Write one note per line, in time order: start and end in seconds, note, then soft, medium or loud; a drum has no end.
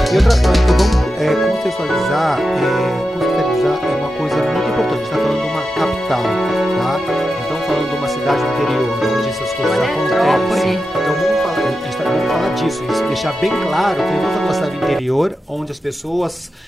0.00 0.46 B4 medium
0.00 0.46 F#5 medium
0.00 0.46 G#5 medium
0.06 1.43 B3 medium
0.06 closed hi-hat medium
0.06 tambourine soft
0.19 0.51 B1 loud
0.19 snare soft
0.19 closed hi-hat soft
0.19 tambourine soft
0.30 1.03 D#5 medium
0.30 open hi-hat loud
0.30 tambourine medium
0.36 1.43 F#4 medium
0.44 0.65 B2 medium
0.44 0.65 D#4 medium
0.44 0.65 F#4 medium
0.44 0.65 A4 medium
0.44 0.65 C#5 medium
0.44 closed hi-hat medium
0.44 tambourine soft
0.48 1.43 C#5 medium
0.54 0.88 B1 medium
0.54 snare loud
0.54 closed hi-hat medium
0.54 tambourine medium
0.68 1.02 B2 medium
0.68 1.02 D#4 medium
0.68 1.02 F#4 medium
0.68 1.02 A4 medium
0.68 1.02 B4 loud
0.68 closed hi-hat soft
0.68 tambourine soft
0.79 open hi-hat loud
0.79 tambourine medium
0.92 1.01 B1 medium
0.92 closed hi-hat medium
0.92 tambourine soft
1.03 2.40 A4 medium
1.03 14.99 C#5 medium
1.03 14.99 C#6 medium
1.14 2.40 E5 medium
1.27 1.43 A3 medium
1.27 1.43 E4 medium
1.27 1.43 G#4 medium
1.27 1.43 A4 medium
1.27 1.43 C#5 medium
1.27 1.47 C#5 medium
1.40 2.40 C#6 medium
1.48 2.40 B5 medium
1.89 1.99 F#3 medium
1.89 1.99 E4 medium
1.89 1.99 G#4 medium
1.89 1.99 A4 medium
1.89 1.96 B4 medium
1.89 1.99 C#5 medium
2.00 3.37 F#4 medium
2.00 2.09 B4 medium
2.05 3.37 C#5 medium
2.24 closed hi-hat medium
2.38 2.59 F#3 medium
2.38 2.59 E4 medium
2.38 2.59 F#4 medium
2.38 2.59 A4 medium
2.38 2.59 E5 medium
2.44 2.97 A5 medium
2.62 2.95 F#3 medium
2.62 2.95 E4 medium
2.62 2.95 F#4 medium
2.62 2.95 A4 medium
2.62 2.80 B4 medium
2.62 2.95 C#5 medium
2.96 3.93 E4 medium
3.04 4.33 F#5 medium
3.21 3.37 E3 medium
3.21 3.37 D4 medium
3.21 3.37 E4 medium
3.21 3.69 F#4 medium
3.21 3.37 F#4 medium
3.21 3.37 G#4 medium
3.21 3.37 C#5 medium
3.26 4.33 B4 medium
3.40 4.33 G#5 medium
3.45 closed hi-hat medium
3.83 3.92 D4 medium
3.83 3.92 E4 medium
3.83 3.92 F#4 medium
3.83 3.92 G#4 medium
3.83 3.92 C#5 medium
3.93 5.30 B3 medium
4.08 5.30 C#5 medium
4.08 4.90 D#5 medium
4.13 5.30 F#4 medium
4.31 4.52 B2 medium
4.31 4.52 D#4 medium
4.31 4.52 F#4 medium
4.31 4.52 A4 medium
4.31 4.52 C#5 medium
4.55 4.89 B2 medium
4.55 4.89 D#4 medium
4.55 4.89 F#4 medium
4.55 4.89 A4 medium
4.55 4.89 B4 medium
4.90 6.27 A4 medium
4.90 closed hi-hat medium
5.07 6.27 E5 medium
5.07 6.27 B5 medium
5.14 5.30 A3 medium
5.14 5.30 E4 medium
5.14 5.30 G#4 medium
5.14 5.30 A4 medium
5.14 5.30 C#5 medium
5.14 closed hi-hat medium
5.35 6.27 C#6 medium
5.63 closed hi-hat medium
5.76 5.86 F#3 medium
5.76 5.86 E4 medium
5.76 5.86 G#4 medium
5.76 5.86 A4 medium
5.76 5.86 C#5 medium
5.87 7.24 F#4 medium
5.99 7.24 C#5 medium
5.99 6.84 A5 medium
6.24 6.46 F#3 medium
6.24 6.46 E4 medium
6.24 6.46 F#4 medium
6.24 6.46 A4 medium
6.24 6.46 E5 medium
6.35 closed hi-hat medium
6.49 6.82 F#3 medium
6.49 6.82 E4 medium
6.49 6.82 F#4 medium
6.49 6.82 A4 medium
6.49 6.82 C#5 loud
6.60 closed hi-hat medium
6.84 7.81 E4 medium
6.84 closed hi-hat medium
6.95 8.20 G#5 medium
7.07 7.24 E3 medium
7.07 7.24 D4 medium
7.07 7.24 E4 medium
7.07 7.24 F#4 medium
7.07 7.24 G#4 medium
7.07 8.20 B4 medium
7.07 7.24 C#5 medium
7.28 8.21 F#5 medium
7.28 closed hi-hat medium
7.56 closed hi-hat medium
7.70 7.79 D4 medium
7.70 7.79 E4 medium
7.70 7.79 F#4 medium
7.70 7.79 G#4 medium
7.70 7.79 C#5 medium
7.81 9.17 B3 medium
8.01 9.17 F#4 medium
8.01 closed hi-hat medium
8.18 closed hi-hat soft
8.25 8.63 B2 medium
8.25 8.63 F#4 medium
8.25 8.63 A4 medium
8.25 9.17 C#5 medium
8.25 8.77 D#5 medium
8.29 8.63 D#4 medium
8.29 8.63 B4 medium
8.29 closed hi-hat medium
8.53 closed hi-hat medium
8.66 8.76 D#4 medium
8.66 8.76 F#4 medium
8.66 8.76 A4 medium
8.66 8.76 B4 medium
8.77 10.14 A4 medium
8.77 closed hi-hat medium
8.91 closed hi-hat soft
8.98 9.18 A3 medium
8.98 9.18 E4 medium
8.98 9.18 G#4 medium
8.98 9.18 A4 medium
8.98 9.21 C#5 medium
8.98 9.18 C#5 medium
8.98 10.14 E5 medium
8.98 closed hi-hat medium
9.15 closed hi-hat soft
9.21 10.14 B5 medium
9.21 10.14 C#6 medium
9.26 closed hi-hat medium
9.50 closed hi-hat medium
9.50 cabasa medium
9.63 9.73 F#3 medium
9.63 9.73 E4 medium
9.63 9.73 G#4 medium
9.63 9.73 A4 medium
9.63 9.70 B4 medium
9.63 9.73 C#5 medium
9.74 11.11 F#4 medium
9.74 9.83 B4 medium
9.74 closed hi-hat medium
9.98 10.36 C#5 medium
9.98 11.11 C#5 medium
9.98 closed hi-hat medium
9.98 cabasa medium
10.12 10.33 F#3 medium
10.12 10.33 E4 medium
10.12 10.33 F#4 medium
10.12 10.33 A4 medium
10.12 10.33 E5 medium
10.12 closed hi-hat soft
10.18 10.71 A5 medium
10.22 closed hi-hat medium
10.36 10.70 F#3 medium
10.36 10.70 E4 medium
10.36 10.70 F#4 medium
10.36 10.70 A4 medium
10.36 10.70 C#5 loud
10.36 closed hi-hat soft
10.47 closed hi-hat medium
10.47 cabasa medium
10.60 closed hi-hat soft
10.71 11.68 E4 medium
10.71 closed hi-hat medium
10.82 12.08 F#5 medium
10.82 closed hi-hat soft
10.90 12.08 B4 medium
10.95 11.11 E3 medium
10.95 11.11 D4 medium
10.95 11.11 E4 medium
10.95 11.11 F#4 medium
10.95 11.11 G#4 medium
10.95 11.63 C#5 medium
10.95 11.11 C#5 medium
10.95 closed hi-hat medium
11.08 closed hi-hat soft
11.15 12.08 G#5 medium
11.19 closed hi-hat medium
11.33 closed hi-hat soft
11.43 closed hi-hat medium
11.43 cabasa medium
11.57 11.66 D4 medium
11.57 11.66 E4 medium
11.57 11.66 F#4 medium
11.57 11.66 G#4 medium
11.57 11.66 C#5 medium
11.57 closed hi-hat soft
11.68 13.04 B3 medium
11.68 closed hi-hat medium
11.83 13.04 C#5 medium
11.88 13.04 F#4 medium
11.88 closed hi-hat medium
11.93 cabasa medium
12.05 12.26 B2 medium
12.05 12.26 D#4 medium
12.05 12.26 F#4 medium
12.05 12.26 A4 medium
12.05 12.26 C#5 medium
12.05 closed hi-hat soft
12.12 12.64 D#5 medium
12.16 closed hi-hat medium
12.16 cabasa soft
12.29 12.63 B2 medium
12.29 12.63 D#4 medium
12.29 12.63 F#4 medium
12.29 12.63 A4 medium
12.29 12.63 B4 medium
12.29 closed hi-hat soft
12.40 closed hi-hat medium
12.40 cabasa medium
12.54 closed hi-hat soft
12.64 14.01 A4 medium
12.64 closed hi-hat medium
12.64 cabasa soft
12.78 14.01 E5 medium
12.78 closed hi-hat soft
12.88 13.05 A3 medium
12.88 13.05 E4 medium
12.88 13.05 G#4 medium
12.88 13.05 A4 medium
12.88 13.05 C#5 medium
12.88 14.01 C#6 medium
12.88 closed hi-hat medium
12.88 cabasa medium
12.95 14.01 B5 medium
13.02 closed hi-hat medium
13.13 closed hi-hat medium
13.13 cabasa soft
13.26 closed hi-hat soft
13.37 closed hi-hat medium
13.37 cabasa medium
13.50 13.60 F#3 medium
13.50 13.60 E4 medium
13.50 13.60 G#4 medium
13.50 13.60 A4 medium
13.50 13.60 C#5 medium
13.50 closed hi-hat soft
13.61 14.98 F#4 medium
13.61 closed hi-hat medium
13.69 14.98 C#5 medium
13.75 cabasa soft
13.85 closed hi-hat medium
13.85 cabasa medium
13.99 14.20 F#3 medium
13.99 14.20 E4 medium
13.99 14.20 F#4 medium
13.99 14.20 A4 medium
13.99 14.20 E5 medium
13.99 closed hi-hat soft
14.05 14.58 A5 medium
14.10 closed hi-hat medium
14.10 cabasa soft
14.23 14.57 F#3 medium
14.23 14.57 E4 medium
14.23 14.57 F#4 medium
14.23 14.57 A4 medium
14.23 14.57 C#5 loud
14.23 closed hi-hat soft
14.34 closed hi-hat medium
14.34 cabasa medium
14.47 closed hi-hat soft
14.47 cabasa soft
14.58 14.99 E4 medium
14.58 closed hi-hat medium
14.58 cabasa soft
14.72 closed hi-hat soft
14.72 cabasa soft
14.82 14.98 E3 medium
14.82 14.98 D4 medium
14.82 14.98 E4 medium
14.82 14.98 F#4 medium
14.82 14.98 G#4 medium
14.82 14.99 B4 medium
14.82 14.98 C#5 medium
14.82 closed hi-hat medium
14.82 cabasa medium
14.96 closed hi-hat medium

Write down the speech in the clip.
E outra, eh, vamos é, contextualizar, é, contextualizar é uma coisa muito importante. A gente está falando de uma capital, tá? Não estamos falando de uma cidade do interior, onde essas coisas Uma acontecem. metrópole. Então vamos falar, a gente tá- vamos falar disso, e deixar bem claro que eu não estou falando de uma cidade do interior, onde as pessoas